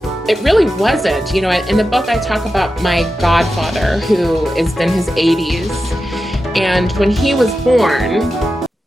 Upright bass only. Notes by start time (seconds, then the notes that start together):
Already playing: A1
0.46 B1
1.09 B1
1.19 B1
2.14 B1
2.76 B1
2.89 B1
3.19 F#1
3.40 G#1
3.62 B1
3.82 B1
4.03 B1
4.34 B1
4.66 B1
4.87 B1
5.20 B1
5.50 B1
5.71 B1
6.03 B1
6.34 B1
6.54 B1
6.85 B1
7.17 E2
7.48 E3
7.69 E2
8.22 E2
8.41 E2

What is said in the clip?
it really wasn't. You know, in the book, I talk about my godfather who is in his 80s. And when he was born,